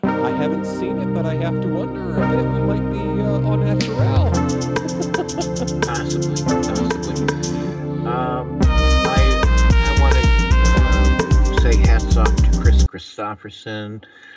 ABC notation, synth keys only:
X:1
M:4/4
L:1/8
Q:"Swing 16ths" 1/4=112
K:Cdor
V:1 name="Synth keys"
[G,CEB]8 | [G,CEB]6 [G,CEB]2 | [F,CDA]8 | [F,CDA]8 |
[G,CEB]8 | [G,CDEG]8 |]